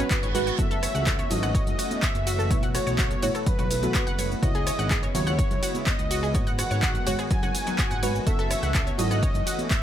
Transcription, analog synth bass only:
0.23 G#1
0.59 F#1
0.95 C#2
1.31 G#1
1.67 F#1
2.15 F#1
2.51 B1
2.87 B1
3.23 A1
3.59 B1
4.07 F#1
4.43 C#2
4.79 G#1
5.15 D#2
5.51 C#2
5.99 C#2
6.35 G#1
6.71 G#1
7.07 F#1
7.43 F#1
7.91 G#1
8.27 F#1
8.63 C#2
8.99 G#1
9.35 F#1

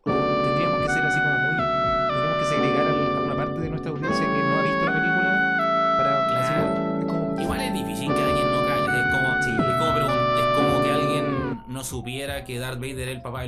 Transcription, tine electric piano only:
0.06 C#3 D3 A3 B3
0.10 F#4
2.56 C#3 D3 A3 B3
2.61 F#4
4.06 E3 G3 A3 B3
4.11 G4
4.16 C#4
6.56 E3 G3 A3 C#4
6.61 A4
7.08 E5
7.38 G5
7.59 A5
8.07 C#3 D3 A3 B3
8.11 F#4
10.56 C#3 A3 B3
10.61 D3 F#4

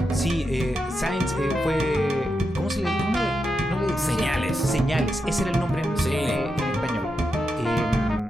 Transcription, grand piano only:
Already playing: B3 B4
0.16 C#4 C#5
0.45 A#3 A#4
0.75 F#4 F#5
0.90 A#3 A#4
1.05 F#3 F#4
1.34 G3 G4
1.50 E3 E4
1.81 G3 G4
1.96 A#3 A#4
2.25 G3 G4
2.55 C4 C5
2.84 G#3 G#4
3.14 F4 F5
3.29 G#3 G#4
3.44 F3 F4
3.74 F#3 F#4
3.89 D#3 D#4
4.19 F#3 F#4
4.34 C4 C5
4.64 A3 A4
4.93 G#3 G#4
5.24 G#3 G#4 G#5
5.38 C#4 C#5 C#6
5.53 F3 F4 F5
5.83 G#3 G#4 G#5
6.13 D#3 D#4 D#5
6.28 D#3 D#4 D#5
6.59 C4 C5 C6
6.89 D4 D5 D6
7.04 F3 F4 F5
7.34 D#3 D#4 D#5
7.65 A#3 A#4 A#5
7.79 D#4 D#5 D#6
7.94 G3 G4 G5

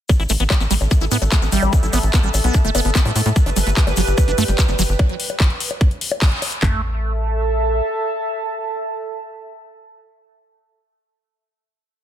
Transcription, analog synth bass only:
0.20 A1
0.30 A1
0.40 A1
0.60 A1
0.71 A1
0.81 A1
1.01 A1
1.11 A2
1.22 A1
1.42 A1
1.52 A1
1.63 A1
1.83 A1
1.93 A1
2.03 A1
2.24 A1
2.34 A1
2.44 B1
2.65 G1
2.75 G1
2.85 G1
3.05 A2
3.16 A2
3.26 A2
3.46 G1
3.56 G1
3.67 G1
3.87 G1
3.97 G1
4.07 G1
4.28 G1
4.38 G2
4.48 G1
4.69 G1
4.79 G1
4.89 G1
6.63 A1

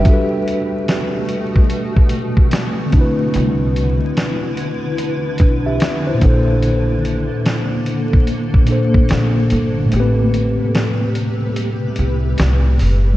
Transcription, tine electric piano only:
Already playing: G4 E5
0.00 G3 D4
0.06 F#4 A4
0.13 B4
2.86 D3 C4
2.93 D4 E4
3.01 B4
5.40 D4 B4
5.66 G4 E5
6.07 E4 C5
6.14 A#2 A#3
6.22 D4 A4
6.29 C5
8.65 A#2 A#3 D4
8.71 A4 C5
9.85 A2 A3
9.93 B3 G4
9.99 C4 B4

